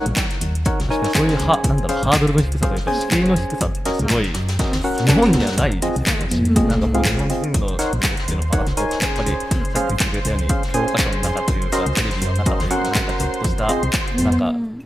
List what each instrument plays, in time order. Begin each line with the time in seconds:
0.06 fm bass A#1, closed hi-hat
0.16 kick, snare, clap, closed hi-hat
0.31 snare, closed hi-hat
0.41 fm bass D#2, closed hi-hat
0.55 closed hi-hat
0.65 synth stab D#4 A#4 C#5 F#5, kick, closed hi-hat
0.80 fm bass C#2, snare, closed hi-hat
0.90 synth stab D#4 A#4 C#5 G#5, closed hi-hat
1.04 snare, closed hi-hat
1.15 synth stab C#4 G#4 C5 G#5, kick, snare, clap, closed hi-hat
1.29 snare, closed hi-hat
1.39 fm bass C#2, closed hi-hat
1.54 closed hi-hat
1.64 fm bass C#2, kick, closed hi-hat
1.78 closed hi-hat
1.89 synth stab C#4 G#4 C5 F5, closed hi-hat
2.03 fm bass G#1, closed hi-hat
2.13 kick, snare, clap, closed hi-hat
2.27 closed hi-hat
2.38 fm bass C#2, closed hi-hat
2.52 closed hi-hat
2.63 synth stab C#4 G#4 C5 F5, kick, closed hi-hat
2.76 snare, closed hi-hat
2.87 synth stab C#4 G#4 C5 G#5, closed hi-hat
3.01 closed hi-hat
3.11 synth stab C#4 G#4 C5 G#5, kick, snare, clap, closed hi-hat
3.26 closed hi-hat
3.36 fm bass F2, closed hi-hat
3.50 closed hi-hat
3.61 fm bass F#2, kick, closed hi-hat
3.75 closed hi-hat
3.85 synth stab C#4 F#4 A#4 D#5, snare, closed hi-hat
3.99 fm bass C#2, closed hi-hat
4.10 kick, snare, clap, closed hi-hat
4.24 snare, closed hi-hat
4.34 fm bass F#2, snare, closed hi-hat
4.49 snare, closed hi-hat
4.59 synth stab C#4 F#4 A#4 D#5, kick, snare, closed hi-hat
4.73 fm bass D#2, snare, closed hi-hat
4.84 synth stab C#4 F#4 A#4 F#5, closed hi-hat
4.98 snare, closed hi-hat
5.08 synth stab C#4 F#4 A#4 F#5, kick, snare, clap, closed hi-hat
5.22 snare, closed hi-hat
5.33 fm bass C#2, snare, closed hi-hat
5.40 snare, closed hi-hat
5.46 snare, closed hi-hat
5.52 snare, closed hi-hat
5.58 fm bass F2, kick, closed hi-hat
5.72 closed hi-hat
5.82 synth stab C4 F4 G#4 D#5, closed hi-hat
5.96 fm bass C2, closed hi-hat
6.07 kick, snare, clap, closed hi-hat
6.21 closed hi-hat
6.31 fm bass F2, closed hi-hat
6.45 closed hi-hat
6.56 synth stab C4 F4 G#4 D#5, kick, closed hi-hat
6.70 fm bass C2, snare, closed hi-hat
6.81 closed hi-hat
6.95 synth stab C4 F4 G#4 F5, closed hi-hat
7.05 kick, snare, clap, closed hi-hat
7.19 closed hi-hat
7.30 synth stab C4 F4 G#4 D#5, closed hi-hat
7.44 closed hi-hat
7.54 fm bass D#2, analog synth pad C5 C6, kick, closed hi-hat
7.68 closed hi-hat
7.79 synth stab D#4 A#4 C#5 F#5, snare, closed hi-hat, open hi-hat
7.93 fm bass A#1, closed hi-hat
8.03 kick, snare, clap, closed hi-hat
8.17 snare, closed hi-hat
8.28 fm bass D#2, closed hi-hat, open hi-hat
8.42 closed hi-hat
8.53 synth stab D#4 A#4 C#5 F#5, kick, closed hi-hat
8.67 fm bass C#2, snare, closed hi-hat
8.77 synth stab D#4 A#4 C#5 G#5, closed hi-hat, open hi-hat
8.91 snare, closed hi-hat
9.02 synth stab C#4 G#4 C5 G#5, kick, snare, clap, closed hi-hat
9.16 snare, closed hi-hat
9.26 fm bass C#2, closed hi-hat, open hi-hat
9.40 closed hi-hat
9.51 fm bass C#2, kick, closed hi-hat
9.65 closed hi-hat
9.75 synth stab C#4 G#4 C5 F5, closed hi-hat, open hi-hat
9.89 fm bass G#1, closed hi-hat
10.00 kick, snare, clap, closed hi-hat
10.14 closed hi-hat
10.25 fm bass C#2, closed hi-hat, open hi-hat
10.39 closed hi-hat
10.49 synth stab C#4 G#4 C5 F5, kick, closed hi-hat
10.63 snare, closed hi-hat
10.74 synth stab C#4 G#4 C5 G#5, closed hi-hat, open hi-hat
10.88 closed hi-hat
10.98 synth stab C#4 G#4 C5 G#5, kick, snare, clap, closed hi-hat
11.13 closed hi-hat
11.23 fm bass F2, closed hi-hat, open hi-hat
11.37 closed hi-hat
11.48 fm bass F#2, kick, closed hi-hat
11.62 closed hi-hat
11.72 synth stab C#4 F#4 A#4 D#5, snare, closed hi-hat, open hi-hat
11.86 fm bass C#2, closed hi-hat
11.97 kick, snare, clap, closed hi-hat
12.10 snare, closed hi-hat
12.21 fm bass F#2, closed hi-hat, open hi-hat
12.36 closed hi-hat
12.45 synth stab C#4 F#4 A#4 D#5, kick, closed hi-hat
12.60 fm bass D#2, snare, closed hi-hat
12.71 synth stab C#4 F#4 A#4 F#5, closed hi-hat, open hi-hat
12.84 snare, closed hi-hat
12.95 synth stab C#4 F#4 F#5, kick, snare, clap, closed hi-hat
13.09 snare, closed hi-hat
13.20 fm bass C#2, closed hi-hat, open hi-hat
13.34 closed hi-hat
13.44 fm bass F2, kick, closed hi-hat
13.58 closed hi-hat
13.69 synth stab C4 F4 G#4 D#5, closed hi-hat, open hi-hat
13.83 fm bass C2, closed hi-hat
13.93 kick, snare, clap, closed hi-hat
14.08 closed hi-hat
14.18 fm bass F2, closed hi-hat, open hi-hat
14.32 closed hi-hat